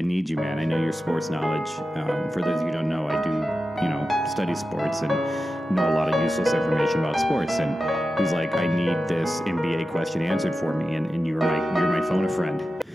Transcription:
grand piano
0.37 G#2 C#5
0.72 D#3 B4
1.07 B3 A#4
1.42 G#4
1.78 D#3
2.08 D#4 B4
2.42 B3 D#5
3.10 C#2 D#5
3.42 E5
3.48 G#2
3.77 C#3 F#5
4.10 G#5
4.48 G#2
4.79 E3 E5
5.10 C#5
5.14 C#3
5.77 D#2 D#5
6.12 A#2 C#5
6.45 D#3 B4
6.72 B4
6.79 A#4
7.14 D#2 G5
7.48 A#2 E5
7.81 D#3 D#5
7.88 C#5
7.95 D#5
8.17 C#5
8.53 G#2 C#5
8.87 D#3 B4
9.24 B3 G#4
9.57 A#4
9.92 D#3 B4
10.29 C#4 D#4 G#4 C#5
10.67 B3
11.41 D#2 D#4 F#4 A#4 D#5
11.75 D#4 F#4 D#5
12.12 D#3 F#3 D#4

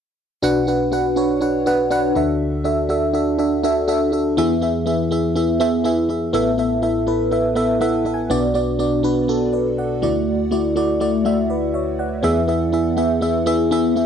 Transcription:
fm electric piano
0.43 B1 B2 D4 F#4 B4 F#5
0.67 D4 F#4 B4 F#5
0.92 D4 F#4 B4 F#5
1.16 D4 F#4 B4 C#5
1.41 D4 F#4 B4 F#5
1.66 D4 F#4 B4 F#5
1.90 D4 F#4 B4 F#5
2.15 D2 D3 D4 F#4 A4 E5
2.64 D4 F#4 A4 E5
2.89 D4 F#4 A4 E5
3.13 D4 F#4 A4 E5
3.38 D4 F#4 A4 E5
3.63 D4 F#4 A4 E5
3.88 D4 F#4 A4 E5
4.12 D4 F#4 A4 E5
4.37 E2 E3 B3 E4 G#4 E5
4.61 B3 E4 G#4 E5
4.86 B3 E4 G#4 E5
5.11 B3 E4 G#4 E5
5.35 B3 E4 G#4 E5
5.60 B3 E4 G#4 E5
5.84 B3 E4 G#4 E5
6.09 B3 E4 G#4 E5
6.33 A1 A2 B3 E4 A4 E5
6.58 B3 E4 A4 E5
6.82 B3 E4 A4 E5
7.07 B3 E4 A4 B4
7.31 B3 E4 A4 E5
7.55 B3 E4 A4 E5
7.81 B3 E4 A4 E5 F#5
8.05 B3 E4 A4 E5
8.14 G#5
8.30 B1 B2 B3 D4 F#4 D5
8.54 B3 D4 F#4 D5
8.79 B3 D4 F#4 D5
9.03 B3 D4 F#4 B4
9.28 B3 D4 F#4 A4
9.53 B4 D5
9.78 D5 F#5
10.02 D2 D3 A3 E4 F#4 D5
10.51 A3 E4 F#4 D5
10.76 A3 E4 F#4 D5
11.00 A3 E4 F#4 D5
11.25 A3 E4 F#4 E5
11.50 B4 D5
11.74 C#5 E5
11.99 D5 F#5
12.23 E2 E3 B3 E4 G#4 E5
12.48 B3 E4 G#4 E5
12.72 B3 E4 G#4 E5
12.97 B3 E4 G#4 E5
13.21 B3 E4 G#4 E5
13.46 B3 E4 G#4 E5
13.71 B3 E4 G#4 E5
13.96 B3 E4 G#4 E5

